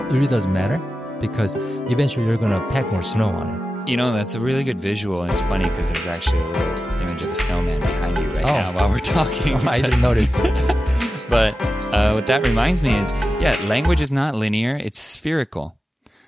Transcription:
Already playing: analog synth pad D3 C4 E4 D5, grand piano G3 C4 D4 E4
0.00 grand piano B4
0.28 nylon-string guitar E4
0.59 nylon-string guitar F#4
1.55 nylon-string guitar G4
1.86 nylon-string guitar B4
2.18 nylon-string guitar C5
2.44 grand piano G#3 C#4 F4, analog synth pad F5
2.49 analog synth pad F#3 A#3 G#4, grand piano F#4 A#4
2.81 nylon-string guitar A#4
5.29 analog synth bass F1, grand piano G3 C4 E4, kick, open hi-hat, shaker
5.33 grand piano F4 A4, nylon-string guitar A4
5.51 open hi-hat, shaker
5.64 nylon-string guitar B4, low woodblock, shaker
5.81 analog synth bass F1, open hi-hat, shaker
5.95 clap, open hi-hat, shaker
6.14 open hi-hat, shaker
6.26 analog synth bass C2, nylon-string guitar C5, low woodblock, shaker
6.46 shaker
6.54 grand piano G3 C4 E4, kick
6.59 grand piano F4 A4, open hi-hat, shaker
6.77 open hi-hat, shaker
6.88 analog synth bass F1, nylon-string guitar B4, shaker
7.08 open hi-hat, shaker
7.22 nylon-string guitar A4, open hi-hat, shaker
7.39 analog synth bass F1, clap, open hi-hat, shaker
7.53 shaker
7.71 open hi-hat, shaker
7.81 analog synth bass F1, grand piano G3 C4 E5, nylon-string guitar F4, kick, open hi-hat, shaker
7.86 grand piano F4 A4
8.03 open hi-hat, shaker
8.16 nylon-string guitar G4, low woodblock, shaker
8.34 analog synth bass F1, open hi-hat, shaker
8.48 clap, open hi-hat, shaker
8.66 open hi-hat, shaker
8.79 analog synth bass C2, nylon-string guitar A4, low woodblock, shaker
8.98 shaker
9.07 grand piano G3 C4 E4, kick, open hi-hat, shaker
9.12 grand piano F4 A4
9.28 open hi-hat, shaker
9.42 analog synth bass F1, shaker
9.60 open hi-hat, shaker
9.74 open hi-hat, shaker
9.92 analog synth bass C2, clap, open hi-hat, low woodblock, shaker
10.05 kick, shaker
10.24 open hi-hat, shaker
10.34 analog synth bass C2, grand piano G3 C4 D4, kick, open hi-hat
10.38 grand piano E4 B4, nylon-string guitar A4, shaker
10.56 open hi-hat, shaker
10.63 nylon-string guitar C5
10.69 nylon-string guitar B4, low woodblock, shaker
10.87 analog synth bass C2, open hi-hat, shaker
11.01 clap, open hi-hat, shaker
11.19 open hi-hat, shaker
11.31 analog synth bass G1, nylon-string guitar C5, low woodblock, shaker
11.51 shaker
11.60 grand piano G3 C4 D4, kick
11.64 grand piano E4 C5, open hi-hat, shaker
11.82 open hi-hat, shaker
11.95 analog synth bass C2, shaker
12.13 open hi-hat, shaker
12.27 nylon-string guitar G#4, open hi-hat, shaker
12.44 analog synth bass F#1, clap, open hi-hat, shaker
12.59 shaker
12.77 open hi-hat, shaker
12.86 analog synth bass F#1, grand piano G#3 C#4 F5, kick
12.90 nylon-string guitar F#4, grand piano F#4 A#4, open hi-hat, shaker
13.08 open hi-hat, shaker
13.22 nylon-string guitar G#4, low woodblock, shaker
13.40 analog synth bass F#1, open hi-hat, shaker
13.53 clap, open hi-hat, shaker
13.71 open hi-hat, shaker
13.85 analog synth bass C#2, nylon-string guitar A#4, low woodblock, shaker

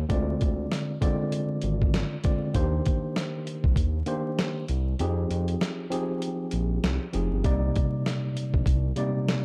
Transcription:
0.09 analog synth bass D2, tine electric piano D3 G#3 C4 F4 D5, kick, closed hi-hat
0.41 analog synth bass D2, kick, closed hi-hat
0.72 snare, closed hi-hat
1.01 tine electric piano D3 G#3 C4 F4 D5, kick, closed hi-hat
1.32 closed hi-hat
1.62 analog synth bass G#1, closed hi-hat
1.82 kick
1.94 snare, closed hi-hat
2.23 tine electric piano D3 G#3 C4 F4 D5, kick, closed hi-hat
2.54 analog synth bass D#2, tine electric piano D#3 A#3 D4 G4 C5, kick, closed hi-hat
2.86 kick, closed hi-hat
3.16 snare, closed hi-hat
3.47 closed hi-hat
3.64 analog synth bass C2, kick
3.76 analog synth bass D#2, kick, closed hi-hat
4.06 tine electric piano D#3 A#3 D4 G4 C5, closed hi-hat
4.39 snare, closed hi-hat
4.68 analog synth bass C2, closed hi-hat
4.99 analog synth bass F2, tine electric piano F3 C4 D#4 G4 G#4, closed hi-hat
5.30 analog synth bass F2, closed hi-hat
5.48 closed hi-hat
5.61 snare, closed hi-hat
5.90 tine electric piano F3 C4 D#4 G4 G#4, closed hi-hat
6.22 closed hi-hat
6.51 analog synth bass A#1, closed hi-hat
6.83 analog synth bass C2, snare, closed hi-hat
7.13 analog synth bass F1, tine electric piano F3 C4 D#4 G4 G#4, closed hi-hat
7.32 analog synth bass G1
7.44 analog synth bass C2, tine electric piano C3 G3 A#3 D#4 D5, kick, closed hi-hat
7.76 kick, closed hi-hat
8.06 snare, closed hi-hat
8.37 closed hi-hat
8.54 analog synth bass A#1, kick
8.66 analog synth bass C2, kick, closed hi-hat
8.96 tine electric piano C3 G3 A#3 D#4 D5, closed hi-hat
9.28 snare, closed hi-hat

